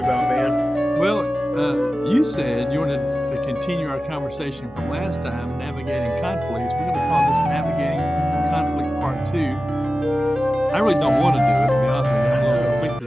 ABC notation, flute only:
X:1
M:6/8
L:1/16
Q:3/8=57
K:Emix
V:1 name="Flute"
f2 e2 d2 c2 B2 A2 | c8- c2 z2 | z6 d2 e2 f2 | g2 a f e2 f6 |
z6 ^A2 =c2 d2 | e =g ^e2 =c2 d6 |]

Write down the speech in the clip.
about, man? Well, uh, you said you wanted to continue our conversation from last time, navigating conflicts. We're going to call this navigating conflict part two. I really don't want to do it, to be honest with you. I'm I a little know, conflicted